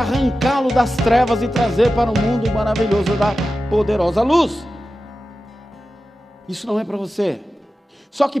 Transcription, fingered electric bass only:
0.14 0.46 C#2 medium
0.70 0.81 C2 medium
0.84 0.95 C2 medium
0.99 1.21 C#2 loud
1.27 1.49 G#1 medium
1.56 1.79 C2 medium
1.85 2.08 C#2 loud
2.15 2.38 C#3 loud
2.45 2.81 C#2 medium
2.92 3.03 D#2 medium
3.07 3.31 C2 medium
3.38 6.61 C#2 medium

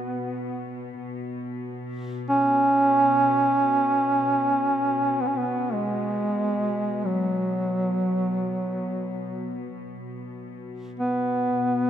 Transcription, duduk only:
0.00 0.96 B3 medium
2.29 5.22 C#4 medium
5.20 5.28 B3 medium
5.27 5.39 C#4 medium
5.37 5.75 B3 medium
5.73 7.07 G#3 medium
7.06 9.64 F#3 medium
11.00 11.90 B3 medium

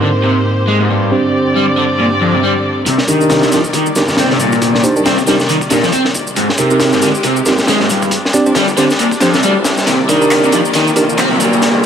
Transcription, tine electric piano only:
0.00 1.09 G#2 medium
0.00 1.09 C4 medium
0.00 1.09 D#4 medium
0.00 1.09 G4 medium
0.00 1.09 A#4 medium
1.11 2.84 C4 medium
1.11 2.85 D4 medium
1.11 2.85 G4 medium
1.11 2.84 C5 medium
3.08 3.19 D4 medium
3.08 3.19 D#4 medium
3.08 3.19 G4 medium
3.08 3.19 A#4 medium
3.21 3.50 D4 medium
3.21 3.50 D#4 medium
3.21 3.50 G4 medium
3.21 3.50 A#4 medium
3.52 3.59 D4 medium
3.52 3.59 D#4 medium
3.52 3.59 G4 medium
3.52 3.59 A#4 medium
3.96 4.03 D4 medium
3.96 4.03 D#4 medium
3.96 4.03 G4 medium
3.96 4.03 A#4 medium
4.83 4.94 D4 loud
4.83 4.94 D#4 medium
4.83 4.94 G4 medium
4.83 4.94 C5 loud
4.96 5.01 D4 medium
4.96 5.01 D#4 medium
4.96 5.01 G4 medium
4.96 5.01 A#4 medium
5.27 5.39 D4 medium
5.27 5.39 D#4 medium
5.27 5.39 G4 medium
5.27 5.39 A#4 loud
5.71 5.78 D4 medium
5.71 5.78 D#4 medium
5.71 5.78 G4 medium
5.71 5.78 A#4 loud
6.58 6.69 C4 medium
6.58 6.69 D#4 medium
6.58 6.69 G4 medium
6.58 6.69 A#4 medium
6.71 7.00 C4 medium
6.71 7.00 D#4 medium
6.71 7.00 G4 medium
6.71 7.00 A#4 medium
7.02 7.10 C4 medium
7.02 7.10 D#4 medium
7.02 7.10 G4 medium
7.02 7.09 A#4 medium
7.46 7.53 C4 medium
7.46 7.53 D#4 medium
7.46 7.53 G4 medium
7.46 7.53 A#4 loud
8.34 8.45 C4 loud
8.34 8.45 D4 medium
8.34 8.45 G4 medium
8.34 8.45 D5 loud
8.46 8.52 C4 medium
8.46 8.52 D4 medium
8.46 8.52 G4 medium
8.46 8.52 C5 medium
8.77 8.89 C4 medium
8.77 8.89 D4 medium
8.77 8.89 G4 medium
8.77 8.89 C5 loud
9.21 9.29 C4 medium
9.21 9.29 D4 medium
9.21 9.29 G4 medium
9.21 9.29 C5 loud
10.09 10.20 D4 medium
10.09 10.20 D#4 medium
10.09 10.20 G4 medium
10.09 10.20 A#4 medium
10.21 10.51 D4 medium
10.21 10.50 D#4 medium
10.21 10.51 G4 medium
10.21 10.51 A#4 medium
10.53 10.60 D4 medium
10.53 10.60 D#4 medium
10.53 10.60 G4 medium
10.53 10.60 A#4 medium
10.96 11.04 D4 medium
10.96 11.04 D#4 medium
10.96 11.04 G4 medium
10.96 11.04 A#4 loud

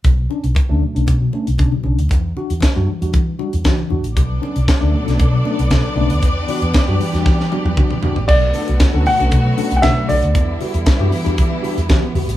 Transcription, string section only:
4.16 6.20 F#3 medium
4.16 8.24 B3 medium
4.16 8.25 D4 medium
4.16 6.20 A4 medium
4.16 8.24 D5 medium
6.22 8.26 E3 medium
6.22 8.27 G4 medium
8.28 12.37 D3 medium
8.28 10.33 F#3 medium
8.28 10.32 A3 medium
8.28 10.33 B3 medium
8.28 10.32 F#4 medium
10.34 12.37 E3 medium
10.34 12.37 G3 medium
10.34 12.37 B3 medium
10.34 12.37 E4 medium

